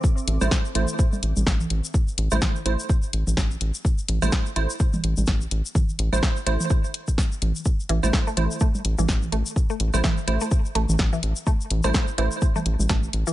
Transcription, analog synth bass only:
X:1
M:4/4
L:1/16
Q:"Swing 16ths" 1/4=126
K:Am
V:1 name="Analog synth bass" clef=bass
z2 A,,, A,,, z2 A,,, z3 A,,, A,,, A,,,2 A,,, z | z2 A,,, A,,, z2 A,,, z3 A,,, A,,, A,,,2 A,,, z | z2 A,,, A,,, z2 A,,, z3 A,,, A,,, A,,,2 A,,, z | z2 A,,, A,,, z2 A,,, z6 z A,,, z |
z2 A,,, A,,, z2 A,,, z3 A,,, A,,, A,,,2 A,,, z | z2 A,,, A,,, z2 A,,, z3 A,,, A,,, z2 A,,, z | z2 A,,, A,,, z2 A,,, z3 A,,, A,,, A,,,2 A,,, z |]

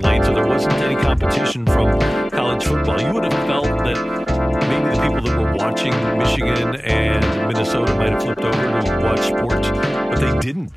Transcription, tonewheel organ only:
X:1
M:4/4
L:1/16
Q:"Swing 16ths" 1/4=92
K:Dm
V:1 name="Tonewheel organ"
[G,A,CDF]2 [G,A,CDF]4- [G,A,CDF] [G,A,CDF]2 z [G,A,CDF]4 [G,A,CDF]2 | [F,A,CDE]3 [F,A,CDE]3 [F,A,CDE]4 [F,A,CDE]6 | [F,A,CDE]2 [F,A,CDE]4- [F,A,CDE] [F,A,CDE]2 z [F,A,CDE]4 [F,A,CDE]2 | [G,A,CDF]3 [G,A,CDF]3 [G,A,CDF]4 [G,A,CDF]6 |]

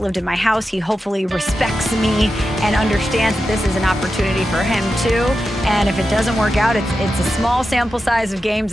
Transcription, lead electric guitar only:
X:1
M:4/4
L:1/8
Q:1/4=166
K:Dm
V:1 name="Lead electric guitar"
z6 z [Dd]- | [Dd] [Ee] [Ff] [Cc] [Dd] [Dd]2 [Cc]- | [Cc]3 z4 [Dd]- | [Dd] [Ee] [Ff] [Cc] [Dd] [Dd]2 [Ee]- |
[Ee]3 z4 z | d z6 z |]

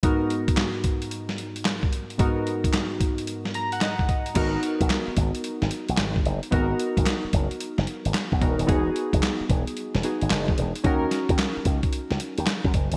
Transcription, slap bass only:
X:1
M:4/4
L:1/16
Q:"Swing 16ths" 1/4=111
K:G#m
V:1 name="Slap bass" clef=bass
z16 | z16 | G,,,2 z B,,, z2 G,,, z2 G,,, z B,,, G,,,2 F,,, z | G,,,2 z G,,, z2 F,,, z2 F,,, z G,,, z B,,, E,,, D,,, |
E,,,2 z F,,, z2 E,,, z2 E,,, z G,,, F,,,2 E,,, z | D,,2 z D,, z2 C,, z2 C,, z D,, z F,, F,,, =G,,, |]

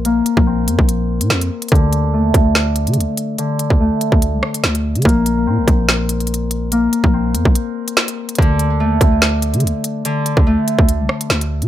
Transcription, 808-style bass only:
X:1
M:4/4
L:1/16
Q:1/4=144
K:Bb
V:1 name="808-style bass" clef=bass
B,,,2 z B,,,3 F,, B,,,4 B,, F,,2 z2 | D,,4 E,,2 D,,4- D,, D, D,, z3 | z3 D,,2 z2 D,,2 C,, z2 D,,3 D, | B,,,4 B,, B,,, B,,,8- B,,,2- |
B,,,2 z B,,,3 F,, B,,, z8 | D,,4 E,,2 D,,4- D,, D, D,, z3 | z3 D,,2 z2 D,,2 C,, z2 D,,3 D, |]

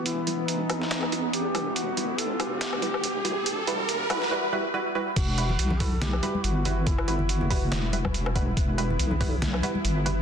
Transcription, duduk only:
X:1
M:4/4
L:1/8
Q:"Swing 16ths" 1/4=141
K:Em
V:1 name="Duduk"
E2 ^D4 G2 | F2 A G4- G- | G4 z4 | F3 A G2 F2 |
E2 F3 z3 | z8 |]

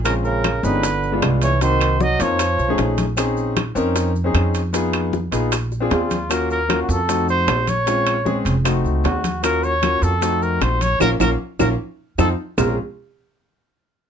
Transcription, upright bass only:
X:1
M:4/4
L:1/8
Q:1/4=153
K:Bbm
V:1 name="Upright bass" clef=bass
B,,,3 =G,,,3 C,,2- | C,,3 F,,2 _C,, B,,,2- | B,,,3 F,,3 F,,2- | F,,3 B,,,3 E,,2- |
E,,3 F,,3 B,,,2- | B,,,3 F,,,2 D,, E,,2- | E,,3 F,,3 B,,,2 | B,,, B,,, z B,,, z2 F,, z |
B,,, z6 z |]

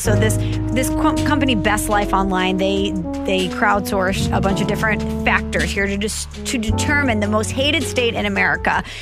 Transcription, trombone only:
X:1
M:4/4
L:1/16
Q:"Swing" 1/4=54
K:G#m
V:1 name="Trombone"
D6 E2 D2 C2 B,2 A,2 | =A,4- A, z G,2 F,6 z2 |]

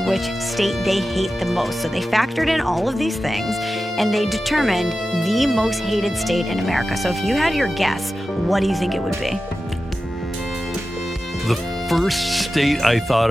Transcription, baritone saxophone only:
X:1
M:4/4
L:1/8
Q:1/4=73
K:F
V:1 name="Baritone saxophone" clef=bass
B,,3 B,,2 B,,2 A,,- | A,,2 z A,, A,,4 | G,,3 G,, G,,2 z E,, | F,,3 F,, F,,4 |]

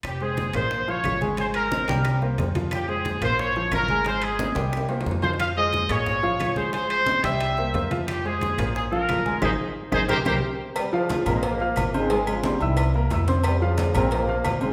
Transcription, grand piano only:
X:1
M:4/4
L:1/8
Q:1/4=179
K:Fm
V:1 name="Grand piano"
z [A,Ac]2 [B,Bc]2 [F,Ff]2 [A,Aa] | [A,Aa]2 [Cce] [G,Gg]2 [B,Bc] [B,Bc] [F,Ff]- | [F,Ff] [A,Ac]2 [B,Bc]2 [F,Ff]2 [A,Aa] | [A,Aa]2 [Cce] [G,Gg]2 [B,Bc] [B,Bc] [F,Ff]- |
[F,Ff] [A,Ac]2 [B,AB]2 [F,Ff]2 [A,Aa] | [A,Aa]2 [Cce] [G,Gg]2 [B,Bc] [B,Bc] [F,Ff]- | [F,Ff] [A,Ac]2 [B,Bc]2 [F,Ff]2 [A,Aa] | [EAc] z2 [EAc] [GBc] [GBc] z2 |
z [F,Ff]2 [B,Bb]2 [Fff']2 [Ccc'] | [A,Aa]2 [Ccc'] [=E=e=e']2 [B,Bb] [Eee'] [Ccc']- | [Ccc'] [F,Ff]2 [B,Bb]2 [Fff']2 [Ccc'] |]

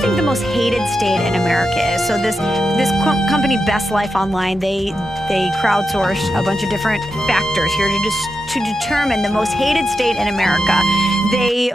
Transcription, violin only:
X:1
M:6/8
L:1/16
Q:3/8=53
K:Eb
V:1 name="Violin"
c2 c2 a2 f6 | g8- g z3 | g6 b6 | c'6 b2 a f g2 |
a6 c'6 |]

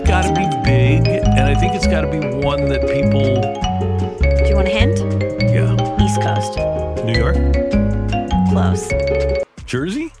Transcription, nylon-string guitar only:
X:1
M:6/8
L:1/8
Q:3/8=101
K:F#m
V:1 name="Nylon-string guitar"
^D, [C^D=G] [CDG] ^A, [CDG] [CDG] | G, [FGB] [FGB] G, [FGB] [FGB] | C, [C^EG] [CEG] G, [CEG] [CEG] | F, [FGA] [FGA] C, [FGA] [FGA] |
=G, [^D=Gc] [DGc] G, [DGc] [DGc] | G, [FG^B] [FGB] ^D, [FGB] [FGB] | C, [B,C^E] [B,CE] G, [B,CE] [B,CE] | F, [FGA] [FGA] C, [FGA] [FGA] |]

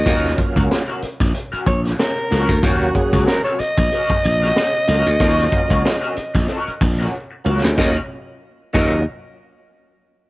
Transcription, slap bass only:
X:1
M:4/4
L:1/16
Q:"Swing 16ths" 1/4=93
K:Ebm
V:1 name="Slap bass" clef=bass
E,,2 z D,, z3 B,,, z2 B,,,2 z2 D,, =D,, | E,,2 z D,, z3 B,,, z2 B,,,2 z2 D,, =D,, | E,,2 z D,, z3 B,,, z2 B,,,2 z2 D,, =D,, | E,, z4 z E,,2 z8 |]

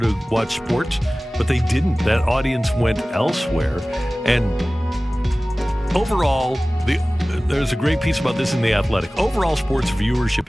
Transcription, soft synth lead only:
X:1
M:4/4
L:1/8
Q:"Swing 16ths" 1/4=92
K:G#m
V:1 name="Soft synth lead"
z2 B d f2 f e | d2 c2 B2 b2 | a2 g2 f2 z e | c3 z3 a2 |]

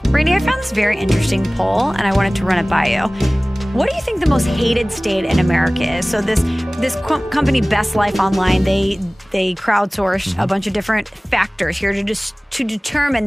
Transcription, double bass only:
X:1
M:12/8
L:1/8
Q:3/8=57
K:Gdor
V:1 name="Double bass" clef=bass
C,,3 A,,,3 B,,,3 C,,3 | D,,3 _E,,3 =E,,3 D,,3 | C,, z8 z3 |]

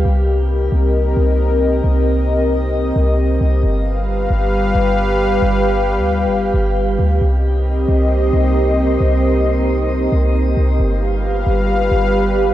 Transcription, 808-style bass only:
X:1
M:4/4
L:1/16
Q:1/4=134
K:Cm
V:1 name="808-style bass" clef=bass
C,,6 C,,4 C,,6 | C,,8- C,,2 C,,4 C,,2 | G,,,6 G,,,4 G,,,6 | G,,,4- G,,, D,,2- D,,/2 G,,,2- G,,,/2 G,,,4 D,,2 |
C,,6 C,,4 C,,6 | C,,8- C,,2 C,,4 C,,2 | G,,,6 G,,,4 G,,,6 |]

